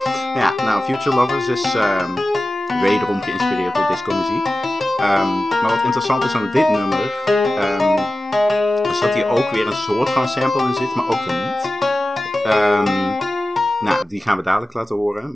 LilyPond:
\new Staff \with { instrumentName = "Cuban tres" } { \time 4/4 \key f \minor \tempo 4 = 171 c'4 g'8 c'4 e'8 g'8 f'8~ | f'8 c'8 f'8 c''8 aes'8 f'4 b8 | b4 f'8 b4 d'8 f'8 e'8~ | e'8 c'8 e'8 c''8 g'8 e'4 bes8 |
bes4 g'8 bes4 ees'8 g'8 c'8~ | c'8 aes8 c'8 aes'8 ees'8 c'4 aes8 | aes4 f'8 aes4 des'8 f'8 e'8~ | e'8 c'8 e'8 c''8 g'8 e'4 c'8 |
c'4 f'8 des'4 f'8 des''8 aes'8~ | aes'8 c'4 f'4 bes'4 c''8 | }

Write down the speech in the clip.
Ja, nou, Future Lovers is ehm, wederom geïnspireerd door disco-muziek. Ehm, maar wat interessant is aan dit nummer, ehm, is dat hier ook weer een soort van sample in zit, maar ook weer niet. Ehm, nou, die gaan we dadelijk laten horen.